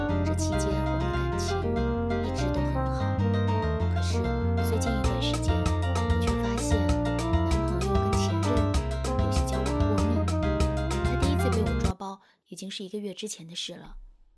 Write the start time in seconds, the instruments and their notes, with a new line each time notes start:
Already playing: trombone D4
0.08 fingered electric bass F1, nylon-string guitar F3 G#3 D#4 G4, cavaquinho D#4 G#4 C5 F5
0.26 trombone D#4
0.38 trombone D#4, muted cavaquinho stroke
0.52 fingered electric bass C2, nylon-string guitar G#3 D#4 G4, cavaquinho G#4 C5 F5
0.70 fingered electric bass C2, nylon-string guitar C3, cavaquinho D#4 G#4 C5 F5
0.86 cavaquinho G#4 C5 F5
1.00 nylon-string guitar G#3 D#4 G4, cavaquinho D#4 G#4 C5 F5, trombone F4
1.13 fingered electric bass C2, cavaquinho G#4 C5 F5
1.32 fingered electric bass F1, nylon-string guitar F3 G#3 D#4 G4, cavaquinho D#4 G#4 C5 F5
1.48 trombone G4, cavaquinho G#4 C5 F5
1.62 nylon-string guitar G#3 D#4 G4, trombone A#3, muted cavaquinho stroke
1.76 fingered electric bass C2, cavaquinho G#4 C5 F5
1.93 fingered electric bass F1, nylon-string guitar C3
2.09 nylon-string guitar G#3 D#4 G4, cavaquinho G#4 C5 F5
2.23 trombone C4, cavaquinho D#4 G#4 C5 F5
2.38 fingered electric bass B1, trombone D4, cavaquinho G#4 C5 F5
2.55 fingered electric bass C2, nylon-string guitar C3 D#3 A#3 D4, cavaquinho D#4 A#4 C5 D#5
2.75 trombone C4
2.86 muted cavaquinho stroke
2.99 fingered electric bass G2, nylon-string guitar D#3 A#3 D4, cavaquinho A#4 C5 D#5
3.17 nylon-string guitar G2, fingered electric bass G2, cavaquinho D#4 A#4 C5 D#5
3.21 trombone A#3
3.33 cavaquinho A#4 C5 D#5
3.47 nylon-string guitar D#3 A#3 D4, trombone A3, cavaquinho D#4 A#4 C5 D#5
3.62 fingered electric bass D#2, cavaquinho A#4 C5 D#5
3.79 fingered electric bass F2, nylon-string guitar F3 A3 D#4 F#4, cavaquinho D#4 A4 C5 F5
3.96 cavaquinho A4 C5 F5
4.09 nylon-string guitar A3 D#4 F#4, trombone A#3, muted cavaquinho stroke
4.24 fingered electric bass C2, cavaquinho A4 C5 F5
4.42 fingered electric bass F2, nylon-string guitar C3
4.57 nylon-string guitar A3 D#4 F#4, cavaquinho A4 C5 F5
4.72 trombone C4, cavaquinho D#4 A4 C5 F5
4.86 fingered electric bass C2, cavaquinho A4 C5 F5
5.04 fingered electric bass A#1, nylon-string guitar A#3 D4 A4 C5, cavaquinho A4 D5 F5 A#5, kick, cross-stick, closed hi-hat
5.23 trombone D4
5.34 trombone D#4, muted cavaquinho stroke, cross-stick, closed hi-hat
5.46 fingered electric bass F2, nylon-string guitar A4 C5, cavaquinho D5 F5 A#5, kick
5.65 fingered electric bass F2, nylon-string guitar F3, cavaquinho A4 D5 F5 A#5, kick, cross-stick, closed hi-hat
5.82 trombone C4, cavaquinho D5 F5 A#5, closed hi-hat
5.95 trombone A#3, nylon-string guitar D4 A4 C5, cavaquinho A4 D5 F5 A#5, cross-stick, closed hi-hat
6.08 fingered electric bass F2, cavaquinho D5 F5 A#5, kick, closed hi-hat
6.27 fingered electric bass A#1, nylon-string guitar A#3 D4 A4 C5, cavaquinho A4 D5 F5 A#5, kick, cross-stick, closed hi-hat
6.43 cavaquinho D5 F5 A#5
6.56 nylon-string guitar D4 A4 C5, trombone D4, muted cavaquinho stroke, cross-stick, closed hi-hat
6.70 fingered electric bass F2, cavaquinho D5 F5 A#5, kick, closed hi-hat
6.89 fingered electric bass A#1, nylon-string guitar F3, kick, cross-stick, closed hi-hat
7.05 nylon-string guitar D4 A4 C5, cavaquinho D5 F5 A#5, closed hi-hat
7.19 trombone E4, cavaquinho A4 D5 F5 A#5, cross-stick, closed hi-hat
7.31 fingered electric bass F2, cavaquinho D5 F5 A#5, kick
7.51 fingered electric bass C2, nylon-string guitar C3 A#3 E4 G#4, cavaquinho E4 A#4 C5 E5, kick, cross-stick, closed hi-hat
7.68 trombone F4, closed hi-hat
7.81 trombone G4, muted cavaquinho stroke, cross-stick, closed hi-hat
7.93 fingered electric bass G2, nylon-string guitar A#3 E4, cavaquinho A#4 C5 E5, kick
8.12 fingered electric bass G2, nylon-string guitar G3, cavaquinho E4 A#4 C5 E5, kick, cross-stick, closed hi-hat
8.28 trombone E4, cavaquinho A#4 C5 E5
8.42 nylon-string guitar A#3 E4 G#4, trombone D4, cavaquinho E4 A#4 C5 E5, cross-stick, closed hi-hat
8.55 fingered electric bass G2, cavaquinho A#4 C5 E5, kick, closed hi-hat
8.74 fingered electric bass C2, nylon-string guitar C3 A#3 E4 G#4, cavaquinho E4 A#4 C5 E5, kick, cross-stick, closed hi-hat
8.91 cavaquinho A#4 C5 E5, closed hi-hat
9.04 nylon-string guitar A#3 E4 G#4, trombone C4, muted cavaquinho stroke, cross-stick, closed hi-hat
9.17 fingered electric bass G2, cavaquinho A#4 C5 E5, kick
9.36 fingered electric bass C2, kick, cross-stick, closed hi-hat
9.52 nylon-string guitar A#3 E4 G#4, cavaquinho A#4 C5 E5, closed hi-hat
9.66 trombone D4, cavaquinho E4 A#4 C5 E5, cross-stick, closed hi-hat
9.79 fingered electric bass G2, cavaquinho A#4 C5 E5, kick
9.98 fingered electric bass F2, nylon-string guitar F3 G#3 D#4 G4, cavaquinho D#4 G#4 C5 F5, kick, cross-stick, closed hi-hat
10.16 trombone D#4
10.28 trombone D#4, muted cavaquinho stroke, cross-stick, closed hi-hat
10.41 fingered electric bass C2, nylon-string guitar G#3 D#4 G4, cavaquinho G#4 C5 F5, kick
10.60 fingered electric bass C2, nylon-string guitar C3, cavaquinho D#4 G#4 C5 F5, kick, cross-stick, closed hi-hat
10.77 cavaquinho G#4 C5 F5, closed hi-hat
10.90 nylon-string guitar G#3 D#4 G4, cavaquinho D#4 G#4 C5 F5, trombone F4, cross-stick, closed hi-hat
11.02 fingered electric bass C2, cavaquinho G#4 C5 F5, kick, closed hi-hat
11.21 fingered electric bass F2, nylon-string guitar F3 G#3 D#4 G4, cavaquinho D#4 G#4 C5 F5, kick, cross-stick, closed hi-hat
11.39 trombone G4, cavaquinho G#4 C5 F5
11.52 nylon-string guitar G#3 D#4 G4, trombone A#3, muted cavaquinho stroke, cross-stick, closed hi-hat
11.64 fingered electric bass C2, cavaquinho G#4 C5 F5, kick, closed hi-hat
11.84 fingered electric bass F2, nylon-string guitar C3, kick, cross-stick, closed hi-hat